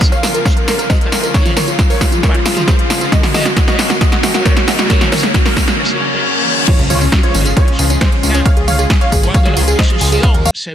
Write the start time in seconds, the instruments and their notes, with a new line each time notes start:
Already playing: riser
0.01 analog synth pad C#3 F3 A#3 F4, synth pluck A#4, kick, snare, closed hi-hat, tambourine
0.12 synth pluck C#5 F5, grand piano F5, closed hi-hat, tambourine
0.23 analog synth bass C2, analog synth pad C#3 F3 A#3 F4, synth pluck A#4, grand piano A#4, snare, open hi-hat, tambourine
0.34 synth pluck A#4, grand piano A#4, closed hi-hat, tambourine
0.45 analog synth pad C#3 F3 A#3 F4, synth pluck C#5 F5, grand piano F5, kick, snare, closed hi-hat, tambourine
0.56 analog synth pad C#3 F3 A#3 F4, synth pluck A#4, grand piano A#4, closed hi-hat
0.68 analog synth bass F1, synth pluck A#4, grand piano A#4, snare, open hi-hat, tambourine
0.79 analog synth pad C#3 F3 A#3 F4, synth pluck A#4, grand piano A#4, closed hi-hat, tambourine
0.90 synth pluck C5 D#5, grand piano D#5, kick, snare, closed hi-hat, tambourine
1.01 analog synth pad C#3 F3 A#3 F4, synth pluck A#4, grand piano A#4, closed hi-hat
1.12 analog synth bass F1, synth pluck A#4, grand piano A#4, snare, open hi-hat, tambourine
1.23 analog synth pad C#3 F3 A#3 F4, synth pluck A#4, grand piano A#4, closed hi-hat, tambourine
1.34 analog synth pad C#3 F3 G#3 F4, synth pluck A#4 C#5, grand piano C#5, kick, snare, closed hi-hat, tambourine
1.45 analog synth bass F1, synth pluck F4, grand piano F4, closed hi-hat, mid tom, tambourine
1.56 analog synth bass F1, analog synth pad C#3 F3 G#3 F4, synth pluck A#4 C#5, grand piano C#5, snare, open hi-hat, mid tom, tambourine
1.68 synth pluck F4, grand piano F4, closed hi-hat, tambourine
1.79 analog synth pad C#3 F3 G#3 F4, synth pluck F4, kick, snare, closed hi-hat, tambourine
1.90 synth pluck A#4 C#5, grand piano C#5, open hi-hat, tambourine
2.01 analog synth bass C2, analog synth pad C#3 F3 G#3 F4, synth pluck F4, grand piano F4, kick, snare, open hi-hat, tambourine
2.12 grand piano F4, synth pluck F4, closed hi-hat, tambourine
2.23 analog synth pad C#3 F3 G#3 F4, synth pluck A#4 C#5, grand piano C#5, kick, snare, closed hi-hat, tambourine
2.34 analog synth pad C#3 F3 G#3 F4, grand piano F4, synth pluck F4, closed hi-hat
2.45 analog synth bass F1, grand piano F4, synth pluck F4, snare, open hi-hat, tambourine
2.56 analog synth pad C#3 F3 G#3 F4, grand piano F4, synth pluck F4, closed hi-hat, mid tom, tambourine
2.68 synth pluck G#4 C5, grand piano C5, kick, snare, closed hi-hat, tambourine
2.79 analog synth pad C#3 F3 G#3 F4, grand piano F4, synth pluck F4, closed hi-hat
2.90 analog synth bass F1, grand piano F4, synth pluck F4, snare, open hi-hat, tambourine
3.01 analog synth pad C#3 F3 G#3 F4, grand piano F4, synth pluck F4, closed hi-hat, tambourine
3.12 analog synth pad C#3 F#3 A#3 D#4, synth pluck F#4 D#5, grand piano D#5, kick, snare, closed hi-hat, tambourine
3.23 analog synth bass F#1, grand piano F#4, synth pluck F#4, snare, open hi-hat, mid tom, tambourine
3.34 analog synth bass F#1, analog synth pad C#3 F#3 A#3 D#4, synth pluck F#4 D#5, grand piano D#5, snare, open hi-hat, mid tom, tambourine
3.45 grand piano F#4, synth pluck F#4, snare, closed hi-hat, tambourine
3.56 analog synth pad C#3 F#3 A#3 D#4, grand piano F#4, synth pluck F#4, kick, snare, closed hi-hat, tambourine
3.68 synth pluck F#4 D#5, grand piano D#5, snare, closed hi-hat, tambourine
3.79 analog synth bass C#2, analog synth pad C#3 F#3 A#3 D#4, grand piano F#4, synth pluck F#4, snare, open hi-hat, tambourine
3.90 grand piano F#4, synth pluck F#4, snare, closed hi-hat, tambourine
4.01 analog synth pad C#3 F#3 A#3 D#4, synth pluck F#4 D#5, grand piano D#5, kick, snare, closed hi-hat, tambourine
4.12 analog synth pad C#3 F#3 A#3 D#4, grand piano F#4, synth pluck F#4, snare, closed hi-hat
4.23 analog synth bass F#1, grand piano F#4, synth pluck F#4, snare, open hi-hat, tambourine
4.34 analog synth pad C#3 F#3 A#3 D#4, grand piano F#4, synth pluck F#4, snare, closed hi-hat, tambourine
4.45 synth pluck A#4 C#5, grand piano C#5, kick, snare, closed hi-hat, tambourine
4.57 analog synth pad C#3 F#3 A#3 D#4, grand piano F#4, synth pluck F#4, snare, closed hi-hat
4.68 analog synth bass F#1, grand piano F#4, synth pluck F#4, snare, open hi-hat, tambourine
4.79 analog synth pad C#3 F#3 A#3 D#4, grand piano F#4, synth pluck F#4, snare, closed hi-hat, tambourine
4.90 analog synth pad C#3 F#3 A#3 C#4, synth pluck A#4 C#5, grand piano C#5, kick, snare, closed hi-hat, tambourine
5.01 analog synth bass F#1, grand piano F#4, synth pluck F#4, snare, closed hi-hat, mid tom, tambourine
5.12 analog synth pad C#3 F#3 A#3 C#4, synth pluck A#4 C#5, grand piano C#5, snare, open hi-hat, mid tom, tambourine
5.23 grand piano F#4, synth pluck F#4, snare, closed hi-hat, tambourine
5.34 analog synth pad C#3 F#3 A#3 C#4, grand piano F#4, synth pluck F#4, kick, snare, closed hi-hat, tambourine
5.45 synth pluck F#4 A#4, grand piano A#4, snare, open hi-hat, tambourine
5.56 analog synth bass C#2, analog synth pad C#3 F#3 A#3 C#4, grand piano F#4, synth pluck F#4, kick, snare, open hi-hat, tambourine
5.68 grand piano F#4, synth pluck F#4, snare, closed hi-hat, tambourine
5.79 analog synth pad C#3 F#3 A#3 C#4, reverse cymbal
5.90 analog synth pad C#3 F#3 A#3 C#4
6.12 analog synth pad C#3 F#3 A#3 C#4
6.34 analog synth pad C#3 F#3 A#3 C#4
6.56 analog synth pad C#3 F#3 A#3 C#4
6.68 analog synth pad C#3 F3 G#3 F4, synth pluck F4 C#5, grand piano C#5, kick, closed hi-hat, crash, ride, tambourine, impact
6.79 analog synth bass C#2, grand piano C#4, synth pluck C#4, closed hi-hat
6.90 analog synth bass C#2, analog synth pad C#3 F3 G#3 F4, synth pluck F4 C#5, grand piano C#5, open hi-hat, mid tom, tambourine
7.01 grand piano C#4, synth pluck C#4, open hi-hat, tambourine
7.12 analog synth pad C#3 F3 G#3 F4, grand piano C#4, synth pluck C#4, kick, snare, closed hi-hat, ride, tambourine
7.23 synth pluck F4 C#5, grand piano C#5, closed hi-hat
7.34 analog synth bass G#1, analog synth pad C#3 F3 G#3 F4, grand piano C#4, synth pluck C#4, open hi-hat, mid tom, tambourine
7.46 grand piano C#4, synth pluck C#4, closed hi-hat, tambourine
7.57 analog synth pad C#3 F3 G#3 F4, synth pluck F4 C#5, grand piano C#5, kick, closed hi-hat, ride, tambourine
7.68 analog synth pad C#3 F3 G#3 F4, grand piano C#4, synth pluck C#4, closed hi-hat
7.79 analog synth bass C#2, grand piano C#4, synth pluck C#4, open hi-hat, tambourine
7.90 analog synth pad C#3 F3 G#3 F4, grand piano C#4, synth pluck C#4, closed hi-hat, tambourine
8.01 synth pluck G#4 C5, grand piano C5, kick, snare, closed hi-hat, ride
8.12 analog synth pad C#3 F3 G#3 F4, grand piano C#4, synth pluck C#4, closed hi-hat
8.23 analog synth bass C#2, grand piano C#4, synth pluck C#4, open hi-hat, tambourine
8.34 analog synth pad C#3 F3 G#3 F4, grand piano C#4, synth pluck C#4, closed hi-hat, tambourine
8.45 analog synth pad C#3 F3 G#3 F4, synth pluck C#5 F5, grand piano F5, kick, closed hi-hat, ride, tambourine
8.57 analog synth bass C#2, grand piano G#4, synth pluck G#4, closed hi-hat
8.68 analog synth bass C#2, analog synth pad C#3 F3 G#3 F4, synth pluck C#5 F5, grand piano F5, open hi-hat, mid tom, tambourine
8.79 grand piano G#4, synth pluck G#4, closed hi-hat, tambourine
8.90 analog synth pad C#3 F3 G#3 F4, grand piano G#4, synth pluck G#4, kick, snare, closed hi-hat, ride, tambourine
9.01 synth pluck C#5 F5, grand piano F5, closed hi-hat
9.12 analog synth bass G#1, analog synth pad C#3 F3 G#3 F4, grand piano G#4, synth pluck G#4, kick, open hi-hat, mid tom, tambourine
9.23 grand piano G#4, synth pluck G#4, closed hi-hat, tambourine
9.34 analog synth pad C#3 F3 G#3 F4, synth pluck C#5 F5, grand piano F5, kick, closed hi-hat, ride, tambourine
9.45 analog synth pad C#3 F3 G#3 F4, synth pluck G#4, grand piano G#4, snare, closed hi-hat, mid tom
9.57 analog synth bass C#2, grand piano G#4, synth pluck G#4, open hi-hat, tambourine
9.68 analog synth pad C#3 F3 G#3 F4, synth pluck G#4, grand piano G#4, closed hi-hat, tambourine
9.79 synth pluck C5 D#5, grand piano D#5, kick, snare, closed hi-hat, ride, tambourine
9.90 analog synth pad C#3 F3 G#3 F4, grand piano G#4, synth pluck G#4, closed hi-hat
10.01 analog synth bass C#2, synth pluck G#4, grand piano G#4, open hi-hat, tambourine
10.12 analog synth pad C#3 F3 G#3 F4, grand piano G#4, synth pluck G#4, closed hi-hat, tambourine
10.23 analog synth pad D#3 F#3 A#3 F#4, synth pluck C#5 F5, grand piano F5, kick, closed hi-hat, ride, tambourine
10.34 analog synth bass D#2, grand piano A#4, synth pluck A#4, closed hi-hat
10.45 analog synth bass D#2, analog synth pad D#3 F#3 A#3 F#4, synth pluck C#5 F5, grand piano F5, open hi-hat, mid tom, tambourine